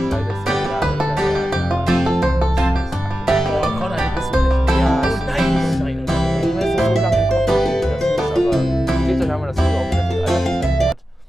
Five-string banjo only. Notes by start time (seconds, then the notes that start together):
Already playing: G3 E4
0.12 D4
0.30 G3
0.47 D5
0.65 G3
0.82 B4
1.00 A4
1.17 D4
1.35 G4
1.52 G4
1.71 F4
1.88 G4
2.06 A4
2.23 C5
2.41 A4
2.57 F4
2.76 G4
2.92 D4
3.11 G3
3.28 E5
3.46 G3
3.63 D5
3.81 G3
3.98 D4
4.17 B4
4.33 C5
4.51 G3
4.68 A4
4.86 E4
5.03 G4
5.21 G4
5.38 G4
5.56 G4
6.08 G3 C4 E4
6.78 G3 C4 E4
7.48 G3 B3 D4
8.18 G3 B3 D4
8.88 G3 C4 E4
9.58 G3 C4 E4
10.28 A3 C4 F4